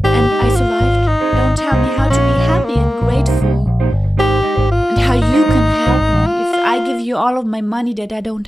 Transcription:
<<
  \new Staff \with { instrumentName = "Clean electric guitar" } { \time 4/4 \key f \minor \tempo 4 = 116 <aes ees' g' c''>8 <aes ees' g' ees''>16 <aes ees' g' c''>16 r4 r16 <c' ees' aes' c''>16 <c' ees' aes' c''>16 r8 <c' ees' aes' c''>16 <c' ees' aes' c''>16 r16 | <des' f' aes' des''>8 <des' f' aes' ees''>16 <des' f' aes' des''>16 r4 r16 <bes ees' g' c''>16 <bes ees' g' c''>16 r8 <bes ees' g' c''>8 r16 | <aes ees' g' c''>8 <aes ees' g' ees''>16 <aes ees' g' c''>16 r4 r16 <aes ees' f' c''>16 <aes ees' f' c''>16 r8 <aes ees' f' c''>8 r16 | r1 | }
  \new Staff \with { instrumentName = "Tenor saxophone" } { \time 4/4 \key f \minor g'4 f'4 ees'4 ees'4 | des'4 bes4. r4. | g'4 f'4 ees'2 | f'8 f'4 r2 r8 | }
  \new Staff \with { instrumentName = "Picked electric bass" } { \clef bass \time 4/4 \key f \minor aes,,8 r16 aes,,8 r16 aes,,8. r16 aes,,8 r16 c,16 r16 aes,,16 | bes,,8 bes,,8 r16 des,16 r16 bes,,16 c,8 c,8 bes,,8 g,,8 | aes,,8 r16 aes,,8 r16 aes,,8. r16 aes,,8 r16 c,16 aes,,16 a,,16 | r1 | }
>>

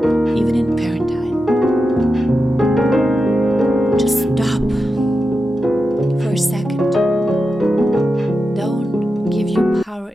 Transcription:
<<
  \new Staff \with { instrumentName = "Felt piano" } { \time 6/8 \key aes \dorian \tempo 4. = 61 <ees' bes'>2~ <ees' bes'>16 <ces' aes'>16 <c' ges'>8~ | <c' ges'>4 <c' aes'>16 <des' bes'>16 <ees' c''>4 <des' bes'>8 | <c' aes'>4. r4 <f' ces''>8~ | <f' ces''>4~ <f' ces''>16 <f' des''>16 <aes' ees''>8 <f' des''>8 <ees' ces''>16 <ces' aes'>16 |
<des' bes'>2 r8 <ces' ges'>8 | }
  \new Staff \with { instrumentName = "Felt piano" } { \clef bass \time 6/8 \key aes \dorian <ees, f'>8 bes,8 ees'8 f'8 ees'8 f'8 | ees,8 c8 aes8 c'8 aes8 c'8 | ees,8 c8 aes8 c'8 aes8 c'8 | des8 f8 des'8 aes8 f8 aes8 |
des8 f8 des'8 aes8 f8 aes8 | }
>>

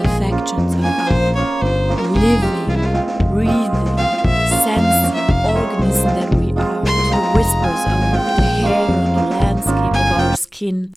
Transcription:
<<
  \new Staff \with { instrumentName = "Fiddle" } { \time 2/4 \key f \minor \tempo 4 = 116 aes'8 r4 aes''8 | c''8 des''8 \tuplet 3/2 { c''4 bes'8 } | aes'8 g'8 f'32 e'32 f'16 r8 | r4. f''16. f''32 |
e''8 f''8 \tuplet 3/2 { f''4 e''8 } | f''16. e''32 des''8 c''8 r8 | r4 c'''8 bes''8~ | bes''8 aes''4 g''8~ |
g''8 f''4 r8 | r4 aes''8 g''8 | }
  \new Staff \with { instrumentName = "Hammered dulcimer" } { \time 2/4 \key f \minor r8 <f bes des' f'>8 r8 <f bes des' f'>8 | r8 <f bes des' f'>8 r8 <f bes des' f'>8 | r8 <f aes c' f'>8 r8 <f aes c' f'>8 | r8 <f aes c' f'>8 r8 <f aes c' f'>8 |
r8 <f bes des' f'>8 r8 <f bes des' f'>8 | r8 <f aes c' f'>8 r8 <f aes c' f'>8 | r8 <f aes c' f'>8 r8 <f aes c' f'>8 | r8 <f aes c' f'>8 r8 <f aes c' f'>8 |
r8 <f bes des' f'>8 r8 <f bes des' f'>8 | r8 <f bes des' f'>8 r8 <f bes des' f'>8 | }
  \new Staff \with { instrumentName = "Fingered electric bass" } { \clef bass \time 2/4 \key f \minor bes,,4 f,4 | bes,,4 g,,4 | f,,4 c,4 | f,,4 c,4 |
bes,,4 f,4 | f,,4 c,4 | f,,4 c,4 | f,,4 aes,,4 |
bes,,4 f,4 | bes,,8 aes,,8 g,,8 f,,8 | }
  \new DrumStaff \with { instrumentName = "Drums" } \drummode { \time 2/4 bd8 sn8 sn16 sn16 sn16 sn16 | bd16 sn16 sn8 sn8 sn16 sn16 | bd8 sn8 sn16 sn16 sn16 sn16 | bd8 sn8 sn16 sn16 sn16 sn16 |
bd8 sn8 sn16 sn16 sn16 sn16 | bd16 sn16 sn8 sn16 sn16 sn16 sn16 | bd8 sn8 sn16 sn16 sn16 sn16 | bd8 sn8 sn16 sn16 sn16 sn16 |
bd8 sn8 sn16 sn16 sn16 sn16 | bd16 sn16 sn8 sn16 sn16 sn16 sn16 | }
>>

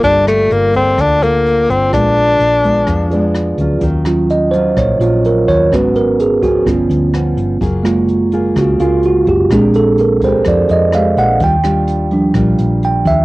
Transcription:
<<
  \new Staff \with { instrumentName = "Tine electric piano" } { \time 4/4 \key bes \major \tempo 4 = 127 << { <f' a' d''>1 | <f' aes' ces'' d''>2~ <f' aes' ces'' d''>8 <f' aes' ces'' d''>4. | \key ees \minor r4 ees''8 c''8 des''8 f'8 bes'8 des''8 | ces''8 bes'8 aes'8 ges'8 r2 |
r2 ges'8 f'8 ges'8 g'8 | aes'8 a'8 bes'8 c''8 d''8 ees''8 f''8 ges''8 | g''2 r4 g''8 fes''8 | } \\ { r1 | r1 | r8 <ges des' f'>2.~ <ges des' f'>8 | <ces' des' ges'>2 <b cis' f'>2 |
r8 <aes bes f'>2.~ <aes bes f'>8 | <aes c' d'>1 | r4. <f g d'>4. r4 | } >> }
  \new Staff \with { instrumentName = "Tenor saxophone" } { \time 4/4 \key bes \major d'8 a8 bes8 c'8 d'8 bes4 c'8 | d'2. r4 | \key ees \minor r1 | r1 |
r1 | r1 | r1 | }
  \new Staff \with { instrumentName = "Nylon-string guitar" } { \time 4/4 \key bes \major << { <bes f' a'>4. <bes f' a'>4 <bes f' a'>4. | <aes ces' d'>4 r8 <aes ces' d'>4 <aes ces' d'>4 <fis cis' f'>8~ | \key ees \minor <fis cis' f'>4 r8 <ges des' f'>4 <ges des' f'>4. | <ges ces' des'>4 r8 <f ces' des'>4. <f b cis'>4 |
<bes f' aes'>4. <bes f' aes'>4 <bes f' aes'>4. | <aes d' g'>4 r8 <aes d' g'>4. <aes d' g'>8 r8 | <g d' f'>8 <g d' f'>4. <g d' f'>2 | } \\ { g2 d2 | bes,2 f2 | ees2 bes,2 | aes,2 g,2 |
ges2 des2 | bes,2 f2 | ees2 bes,2 | } >> }
  \new Staff \with { instrumentName = "Fingered electric bass" } { \clef bass \time 4/4 \key bes \major g,,4 g,,4 d,4. g,,8 | bes,,4 bes,,4 f,4. d,8 | \key ees \minor ees,2 bes,,8 bes,,4 ees,8 | aes,,2 g,,8 d,4 g,,8 |
ges,,2 des,8 des,4 ges,,8 | bes,,2 f,8 f,4 bes,,8 | ees,2 bes,,8 bes,,4 ees,8 | }
  \new DrumStaff \with { instrumentName = "Drums" } \drummode { \time 4/4 <hh bd>8 <hh ss>8 hh8 <hh bd>8 <hh bd ss>8 hh8 hh8 <hh bd>8 | <hh bd ss>8 hh8 hh8 <hh bd>8 <hh bd ss>8 hh8 <hh ss>8 <hh bd>8 | <hh bd>8 <hh ss>8 hh8 hh8 <hh bd ss>8 hh8 hh8 <hh bd>8 | <hh bd ss>8 hh8 hh8 <hh bd>8 <hh bd ss>8 hh8 <hh ss>8 hh8 |
<hh bd>8 <hh ss>8 hh8 hh8 <hh bd ss>8 hh8 hh8 <hh bd>8 | <hh bd ss>8 hh8 hh8 <hh bd>8 <hh bd ss>8 hh8 <hh ss>8 hh8 | <hh bd>8 <hh ss>8 hh8 hh8 <hh bd ss>8 hh8 hh8 <hh bd>8 | }
>>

